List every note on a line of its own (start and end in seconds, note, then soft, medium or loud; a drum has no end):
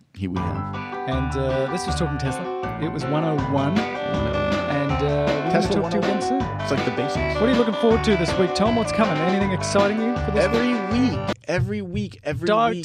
0.36 0.76 G1 loud
0.36 1.08 G2 medium
0.36 0.47 G5 loud
0.36 0.47 B5 medium
0.36 0.48 D6 loud
0.54 0.66 G5 medium
0.54 0.66 B5 medium
0.54 0.66 E6 loud
0.73 0.92 D3 medium
0.73 0.92 G3 medium
0.73 0.92 B3 medium
0.73 0.91 G4 medium
0.73 0.85 G5 medium
0.73 0.85 B5 medium
0.73 0.85 D6 medium
0.92 1.11 B3 medium
0.92 1.10 G4 medium
0.92 1.04 G5 medium
0.92 1.04 B5 medium
0.92 1.04 D6 medium
0.92 muted upright bass stroke medium
1.11 1.51 D2 medium
1.11 1.48 D3 medium
1.11 1.23 G5 loud
1.11 1.23 B5 medium
1.11 1.23 D6 loud
1.30 1.41 G5 medium
1.30 1.41 B5 medium
1.30 1.42 E6 medium
1.49 1.67 D3 medium
1.49 1.68 G3 medium
1.49 1.68 B3 medium
1.49 1.67 G4 medium
1.49 1.60 G5 medium
1.49 1.61 B5 medium
1.49 1.60 D6 loud
1.68 1.87 B3 soft
1.68 1.87 G4 medium
1.68 1.80 G5 medium
1.68 1.80 B5 medium
1.68 1.80 D6 medium
1.68 muted upright bass stroke medium
1.87 2.27 D2 loud
1.87 2.24 D3 loud
1.87 1.99 F#5 loud
1.87 1.99 A5 loud
1.87 1.99 D6 loud
2.06 2.17 F#5 medium
2.06 2.17 A5 medium
2.06 2.17 D6 loud
2.25 2.43 D3 medium
2.25 2.43 A3 medium
2.25 2.44 C4 medium
2.25 2.43 F#4 medium
2.25 2.37 F#5 medium
2.25 2.37 A5 medium
2.25 2.37 D6 medium
2.44 2.63 C4 soft
2.44 2.62 F#4 medium
2.44 2.55 F#5 medium
2.44 2.55 A5 medium
2.44 2.55 D6 medium
2.44 muted upright bass stroke medium
2.62 3.02 A1 medium
2.62 3.35 A2 medium
2.62 2.74 F#5 loud
2.62 2.74 A5 loud
2.62 2.74 D6 loud
2.82 2.93 F#5 medium
2.82 2.93 A5 medium
2.82 2.93 C6 loud
3.00 3.36 D3 medium
3.00 3.37 A3 medium
3.00 3.37 C4 medium
3.00 3.37 F#4 medium
3.00 3.12 F#5 medium
3.00 3.12 A5 medium
3.00 3.12 E6 medium
3.19 3.30 F#5 medium
3.19 3.30 A5 medium
3.19 3.30 D6 medium
3.19 muted upright bass stroke medium
3.38 3.78 G1 loud
3.38 4.10 G2 medium
3.38 3.49 D5 loud
3.38 3.49 G5 loud
3.38 3.49 B5 loud
3.38 kick loud
3.38 closed hi-hat medium
3.56 3.78 A3 medium
3.56 3.68 D5 medium
3.56 3.68 G5 medium
3.56 3.68 B5 medium
3.56 closed hi-hat medium
3.75 3.94 D3 medium
3.75 3.94 G3 medium
3.75 3.94 B3 medium
3.75 3.97 B3 loud
3.75 3.93 G4 loud
3.75 3.87 D5 medium
3.75 3.87 A5 medium
3.75 snare loud
3.75 closed hi-hat medium
3.94 4.13 B3 soft
3.94 4.33 D4 loud
3.94 4.13 G4 medium
3.94 4.06 D5 medium
3.94 4.06 G5 medium
3.94 4.06 D6 medium
3.94 muted upright bass stroke medium
3.94 closed hi-hat medium
4.13 4.53 D2 medium
4.13 4.50 B2 medium
4.13 4.24 D5 medium
4.13 4.25 G5 medium
4.13 4.25 B5 loud
4.13 kick loud
4.13 closed hi-hat medium
4.31 4.86 D4 loud
4.31 4.43 D5 medium
4.31 4.43 G5 medium
4.31 4.43 D6 loud
4.31 closed hi-hat medium
4.51 4.87 C3 medium
4.51 4.62 D5 loud
4.51 4.63 G5 medium
4.51 4.63 A5 loud
4.51 snare loud
4.51 closed hi-hat medium
4.70 4.82 D5 medium
4.70 4.82 B5 medium
4.70 muted upright bass stroke medium
4.70 snare soft
4.70 closed hi-hat medium
4.89 5.29 D2 loud
4.89 5.25 D3 medium
4.89 5.09 C4 medium
4.89 5.00 D5 loud
4.89 5.00 F#5 medium
4.89 5.00 A5 loud
4.89 kick loud
4.89 closed hi-hat medium
5.07 5.83 A3 medium
5.07 5.19 D5 medium
5.07 5.19 F#5 medium
5.07 5.19 A5 medium
5.07 closed hi-hat medium
5.27 5.45 D3 medium
5.27 5.45 A3 loud
5.27 5.45 C4 loud
5.27 5.44 F#4 loud
5.27 5.38 D5 medium
5.27 5.38 F#5 medium
5.27 5.38 C6 medium
5.27 snare loud
5.27 closed hi-hat medium
5.45 5.64 C4 soft
5.45 5.64 F#4 medium
5.45 5.57 D5 medium
5.45 5.57 F#5 medium
5.45 5.57 A5 medium
5.45 muted upright bass stroke medium
5.45 closed hi-hat medium
5.64 6.04 A1 medium
5.64 6.36 A2 medium
5.64 5.76 D5 loud
5.64 5.76 F#5 loud
5.64 5.76 A5 loud
5.64 kick loud
5.64 closed hi-hat medium
5.83 5.95 D5 loud
5.83 5.95 F#5 medium
5.83 5.95 A5 loud
5.83 closed hi-hat medium
6.02 6.20 D3 loud
6.02 6.20 A3 loud
6.02 6.21 C4 loud
6.02 6.20 F#4 loud
6.02 6.13 D5 loud
6.02 6.13 F#5 medium
6.02 6.13 A5 loud
6.02 snare loud
6.02 closed hi-hat medium
6.21 6.40 C4 soft
6.21 6.39 F#4 medium
6.21 6.33 D5 medium
6.21 6.33 F#5 medium
6.21 6.33 A5 medium
6.21 muted upright bass stroke medium
6.21 closed hi-hat medium
6.40 6.80 G1 loud
6.40 7.11 G2 medium
6.40 6.51 D5 loud
6.40 6.51 G5 loud
6.40 6.51 B5 loud
6.40 kick loud
6.40 closed hi-hat medium
6.59 6.79 A3 loud
6.59 6.70 D5 medium
6.59 6.70 G5 medium
6.59 6.70 B5 medium
6.59 closed hi-hat medium
6.77 6.95 D3 medium
6.77 6.96 G3 medium
6.77 6.96 B3 loud
6.77 6.96 B3 medium
6.77 6.95 G4 loud
6.77 6.89 D5 medium
6.77 6.89 G5 medium
6.77 6.89 D6 medium
6.77 snare loud
6.77 closed hi-hat medium
6.96 7.15 B3 medium
6.96 7.18 D4 loud
6.96 7.14 G4 medium
6.96 7.08 D5 medium
6.96 7.08 G5 medium
6.96 7.08 D6 medium
6.96 muted upright bass stroke medium
6.96 closed hi-hat medium
7.15 7.55 D2 medium
7.15 7.51 B2 medium
7.15 7.34 E4 loud
7.15 7.26 D5 medium
7.15 7.26 G5 medium
7.15 7.26 A5 loud
7.15 kick loud
7.15 snare soft
7.15 closed hi-hat medium
7.34 7.69 D4 loud
7.34 7.45 D5 medium
7.34 7.46 G5 medium
7.34 7.46 B5 medium
7.34 closed hi-hat medium
7.53 7.89 C3 medium
7.53 7.64 D5 loud
7.53 7.64 G5 medium
7.53 7.64 B5 loud
7.53 snare loud
7.53 closed hi-hat medium
7.72 7.92 D4 loud
7.72 7.83 D5 medium
7.72 7.83 B5 medium
7.72 muted upright bass stroke medium
7.72 snare soft
7.72 closed hi-hat medium
7.91 8.30 D2 loud
7.91 8.27 D3 medium
7.91 8.09 F#4 medium
7.91 8.02 D5 loud
7.91 8.02 F#5 medium
7.91 8.02 A5 loud
7.91 kick loud
7.91 closed hi-hat medium
8.09 8.30 E4 loud
8.09 8.21 D5 medium
8.09 8.21 F#5 medium
8.09 8.21 A5 medium
8.09 snare soft
8.09 closed hi-hat medium
8.28 8.46 D3 medium
8.28 8.46 A3 medium
8.28 8.47 C4 medium
8.28 8.47 D4 medium
8.28 8.46 F#4 loud
8.28 8.40 D5 medium
8.28 8.40 F#5 medium
8.28 8.40 A5 medium
8.28 snare loud
8.28 closed hi-hat medium
8.47 8.66 C4 soft
8.47 8.65 D4 medium
8.47 8.65 F#4 medium
8.47 8.58 D5 medium
8.47 8.58 F#5 medium
8.47 8.58 C6 medium
8.47 muted upright bass stroke medium
8.47 closed hi-hat medium
8.65 9.05 A1 medium
8.65 9.37 A2 medium
8.65 8.87 E4 loud
8.65 8.77 D5 medium
8.65 8.77 F#5 medium
8.65 8.77 A5 loud
8.65 kick loud
8.65 closed hi-hat medium
8.84 9.06 D4 loud
8.84 8.96 D5 medium
8.84 8.96 F#5 medium
8.84 8.96 C6 medium
8.84 closed hi-hat medium
9.03 9.21 D3 medium
9.03 9.22 A3 loud
9.03 9.22 C4 medium
9.03 9.32 C4 loud
9.03 9.21 F#4 medium
9.03 9.14 D5 medium
9.03 9.14 F#5 medium
9.03 9.14 C6 loud
9.03 snare medium
9.15 snare medium
9.21 9.41 C4 soft
9.21 9.40 F#4 medium
9.21 9.33 D5 medium
9.21 9.33 F#5 medium
9.21 9.33 C6 medium
9.21 muted upright bass stroke medium
9.28 snare medium
9.40 9.81 G1 loud
9.40 10.12 G2 loud
9.40 9.52 D5 loud
9.40 9.52 G5 loud
9.40 9.52 B5 loud
9.40 kick loud
9.40 closed hi-hat medium
9.58 9.80 A3 medium
9.58 9.71 D5 medium
9.58 9.70 G5 medium
9.58 9.70 B5 medium
9.58 closed hi-hat medium
9.77 9.97 D3 medium
9.77 9.97 G3 medium
9.77 9.90 B3 medium
9.77 9.97 B3 loud
9.77 9.96 G4 medium
9.77 9.89 D5 medium
9.77 9.89 A5 medium
9.77 snare loud
9.77 closed hi-hat medium
9.90 9.99 E4 medium
9.97 10.16 B3 soft
9.97 10.35 D4 medium
9.97 10.15 G4 medium
9.97 10.08 D5 medium
9.97 10.08 G5 medium
9.97 10.08 B5 medium
9.97 muted upright bass stroke medium
9.97 closed hi-hat medium
10.14 10.56 D2 medium
10.14 10.52 D3 medium
10.14 10.27 D5 loud
10.14 10.27 G5 medium
10.14 10.27 D6 loud
10.14 kick loud
10.14 closed hi-hat medium
10.34 10.94 D4 loud
10.34 10.46 D5 medium
10.34 10.46 G5 medium
10.34 10.46 B5 medium
10.34 closed hi-hat medium
10.53 10.71 D3 medium
10.53 10.72 G3 loud
10.53 10.72 B3 medium
10.53 10.71 G4 loud
10.53 10.65 D5 loud
10.53 10.65 G5 medium
10.53 10.65 A5 loud
10.53 snare loud
10.53 closed hi-hat medium
10.72 10.91 B3 soft
10.72 10.90 G4 medium
10.72 10.83 D5 medium
10.72 10.84 G5 medium
10.72 10.83 B5 medium
10.72 muted upright bass stroke medium
10.72 snare soft
10.72 closed hi-hat medium
10.90 11.31 G1 loud
10.90 11.33 G2 medium
10.90 11.11 B3 medium
10.90 11.02 D5 loud
10.90 11.02 G5 medium
10.90 11.02 D6 loud
10.90 kick loud
10.90 closed hi-hat medium
11.09 11.33 G3 medium
11.09 11.21 D5 medium
11.09 11.21 G5 medium
11.09 11.21 A5 medium
11.09 closed hi-hat medium
11.28 11.33 D3 medium
11.28 11.33 G3 medium
11.28 11.33 D5 medium
11.28 11.33 G5 medium
11.28 11.33 B5 medium
11.28 snare loud
11.28 closed hi-hat medium